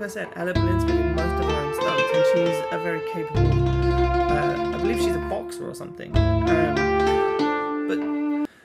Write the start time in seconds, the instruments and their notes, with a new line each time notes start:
Already playing: qanun A4
0.08 darbuka ka
0.24 darbuka tek
0.40 darbuka ka
0.55 upright bass D2, qanun E4, kamancheh E4, darbuka dum
0.87 qanun F4, darbuka tek
1.16 kamancheh G4, qanun G4, darbuka tek
1.33 darbuka ka
1.42 qanun A#4
1.48 kamancheh A4, qanun A4
1.78 kamancheh C5, qanun C5, darbuka tek
1.88 qanun D5
1.98 qanun C5
2.09 kamancheh A#4
2.14 qanun A#4
2.36 kamancheh A4, qanun A#4
2.41 darbuka tek
2.46 qanun A4
3.34 upright bass C2, kamancheh F4, qanun F4, darbuka dum
3.45 qanun F4
3.52 qanun F4
3.59 qanun F4
3.66 qanun F4, darbuka tek
3.73 qanun F4
3.82 qanun F4
3.91 qanun F4
3.97 qanun F4, darbuka tek
4.04 qanun F4
4.13 qanun F4, darbuka ka
4.20 qanun F4
4.28 upright bass D2, qanun F4
4.36 qanun F4
4.42 qanun F4
4.49 qanun F4
4.56 qanun F4, darbuka tek
4.65 qanun F4
4.72 qanun F4
4.79 qanun F4
4.84 qanun F4, kamancheh G4
4.93 kamancheh F4, qanun F4
5.00 kamancheh E4, qanun F4
5.10 kamancheh F4
5.22 darbuka tek
6.13 upright bass D2, kamancheh E4, qanun E4, darbuka dum
6.45 kamancheh F4, qanun F4, darbuka tek
6.75 kamancheh G4, qanun G4, darbuka tek
6.92 darbuka ka
7.00 qanun G4
7.07 qanun A4, darbuka ka
7.24 darbuka ka
7.39 qanun D4, kamancheh D4, darbuka tek
8.02 darbuka tek